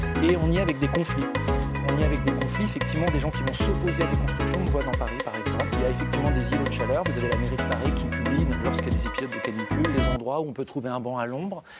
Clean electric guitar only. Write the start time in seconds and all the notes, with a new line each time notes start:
0.03 B3 G#4
0.16 D#4 B4
0.56 D#4 B4
0.83 B3 G#4
1.09 B3 G#4
1.36 D#4 B4
1.75 D#4 B4
1.89 D#4 B4
2.02 E4 C#5
2.55 E4 B4
2.81 E4 C#5
2.95 E4 C#5
3.08 E4 B4
3.34 D#4 B4
3.87 E4 C#5
4.01 E4 C#5
4.28 D#4 B4
4.41 C#4 A4
4.81 D#4 B4
5.07 E4 C#5
5.34 D#4 B4
5.61 C#4 A4
6.00 D#4 B4
6.14 D#4 B4
6.26 F#4 C#5
6.79 D#4 B4
7.06 E4 C#5
7.20 E4 C#5
7.33 D#4 B4
7.59 E4 B4
8.12 E4 C#5
8.26 E4 C#5
8.53 D#4 B4
8.65 B3 G#4
9.06 D#4 B4
9.32 E4 C#5
9.59 D#4 B4
9.85 B3 G#4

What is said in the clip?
et on y est avec des conflits on y est avec des conflits, effectivement, des gens qui vont s'opposer à des constructions. On le voit dans Paris, par exemple. Il y a effectivement des îlots de chaleur. Vous avez la mairie de Paris qui publie, lorsqu'il y a des épisodes de canicule, les endroits où on peut trouver un banc à l'ombre.